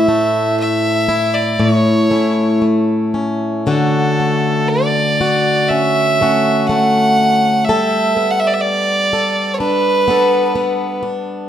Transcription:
Already playing: A2 E4 E5
0.08 A3
0.60 E5
1.09 E4
1.34 D5
1.59 A2 D5
1.70 C#5
2.11 A3 C#4 E4
2.62 A3
3.14 C#4
3.67 D3 F#4 A4
4.20 A3
4.69 D5
5.21 F#4
5.68 C#4 E5
6.21 A3 C#4 F#4
6.67 A3 F#5
7.19 C#4
7.65 E5
7.69 G3 A4
8.17 B3
8.31 F#5
8.40 E5
8.47 D5
8.54 E5
8.61 D5
9.13 A4
9.54 B4 C#5
9.60 D4
10.08 B3 D4 A4
10.55 B3
11.03 D4

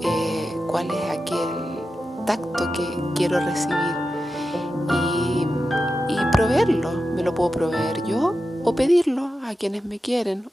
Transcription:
0.04 A2 C5 A5 C6
0.27 A3
0.50 E3
0.71 C4
0.90 A4 D5 D6
1.13 C4
1.32 A4 E5 C6 E6
1.56 C4
1.77 A4
1.98 C4
2.18 A3
2.37 E3
2.54 F2 F5 D6 F6
2.78 F3
2.97 D3
3.15 D4
3.33 A4 G5 G6
3.55 D4
3.71 A4 A5 F6 A6
3.95 D4
4.14 A4
4.34 D4
4.54 F3
4.74 D3
4.88 F2 F5 D6 F6
5.14 B2
5.33 D3
5.53 B3
5.71 A4 G5 G6
5.96 B3
6.17 E2 G#5 E6 G#6
6.44 B2
6.70 E3
6.95 B3
7.21 E4
7.48 B3
7.72 A2 A5 E6 A6
8.03 A3
8.31 E3
8.60 C4
8.85 E4

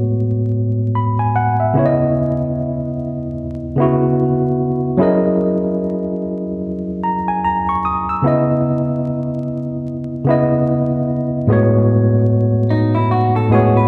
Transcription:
Already playing: A2 G#3 B3 F#4 C#5
0.95 B5
1.19 G#5
1.36 F#5
1.60 E5
1.74 C#3 B3 E4
1.79 C#5
1.86 D#5
3.76 C#3 B3 E4
3.81 F#4
4.97 F#3 C#4 E4 G#4
5.02 A#4 D#5
7.04 A#5
7.28 G#5
7.44 A#5
7.69 C#6
7.85 D#6
8.09 E6
8.22 C#3 B3 E4
8.27 D#5
10.25 C#3 B3 E4
10.30 D#5
11.47 A2 G#3 B3 F#4
11.52 C#5
12.70 D#4
12.95 E4
13.11 F#4
13.36 A4
13.50 A2 G#3 B3 F#4 G#4
13.55 C#5
13.77 B4

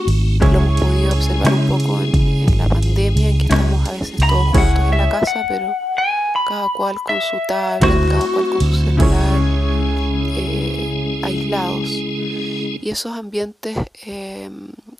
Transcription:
Already playing: A3 C4 D#4 F#4 C5
0.07 G#1, ride
0.40 C#2 C#3 G#3 C#4 E4 G#4 C#5, kick, ride
0.77 ride
1.11 ride
1.44 C#3 G#3 C#4 E4, snare, ride
1.80 ride
2.14 C#3, kick, ride
2.47 G#1, kick, ride
2.83 ride
3.16 C#2, ride
3.50 C#2 C#3 G#3 C#4 E4, snare, ride
3.85 ride
4.19 C#2, snare, ride
4.23 B5
4.53 C#2 C#3 G#3 C#4 E4 G#4 C#5, kick, crash, ride
4.58 F#5
4.93 E5
5.27 F#5
5.98 G#5
6.36 B5
7.09 E5
7.81 D2 D3 A3 C4 E4 F#4 C5, kick, snare, ride
8.21 ride
8.60 D2, ride
8.97 C#2 C#3 G#3 C#4 E4 G#4, kick, crash
9.02 C#4 E4 C#5

